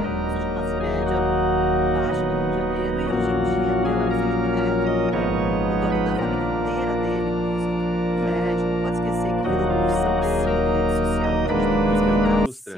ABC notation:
X:1
M:3/4
L:1/16
Q:1/4=58
K:Ebm
V:1 name="Pipe organ"
B3 A G8 | G3 A B3 e d3 c | B8- B2 z2 | G F G A B3 e c3 B |]
V:2 name="Pipe organ" clef=bass
[E,,,E,,G,B,E]8 [^D,,,^D,,^F,=B,^D]4 | [B,,,B,,G,B,D]8 [A,,,A,,F,CE]4 | [B,,,B,,F,B,=D]12 | [E,,,E,,G,B,E]8 [E,,,E,,A,B,=D]4 |]